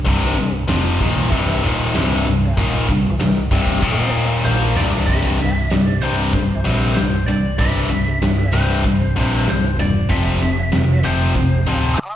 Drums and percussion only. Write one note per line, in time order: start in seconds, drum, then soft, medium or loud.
0.06 kick loud
0.06 ride medium
0.38 ride medium
0.68 snare loud
0.68 ride loud
1.01 kick medium
1.01 ride medium
1.32 kick loud
1.32 ride medium
1.63 ride medium
1.94 snare loud
1.94 ride medium
2.26 ride medium
2.57 kick loud
2.57 ride loud
2.89 kick medium
2.89 ride medium
3.20 snare loud
3.20 ride medium
3.51 kick medium
3.51 ride medium
3.67 kick medium
3.82 kick loud
3.82 ride medium
4.14 ride medium
4.47 snare medium
4.76 mid tom medium
4.93 floor tom medium
5.08 kick loud
5.08 crash medium
5.39 open hi-hat soft
5.71 snare loud
5.71 open hi-hat medium
6.01 open hi-hat soft
6.33 kick loud
6.33 open hi-hat medium
6.65 open hi-hat medium
6.96 snare loud
6.96 open hi-hat medium
7.27 open hi-hat soft
7.59 kick loud
7.59 open hi-hat medium
7.91 open hi-hat soft
8.22 snare loud
8.22 open hi-hat medium
8.53 open hi-hat soft
8.84 kick loud
8.84 open hi-hat medium
9.16 open hi-hat soft
9.47 snare loud
9.47 open hi-hat medium
9.79 open hi-hat soft
10.10 kick loud
10.10 open hi-hat medium
10.42 open hi-hat soft
10.72 snare loud
10.72 open hi-hat medium
11.04 open hi-hat soft
11.35 kick loud
11.35 open hi-hat medium
11.66 open hi-hat soft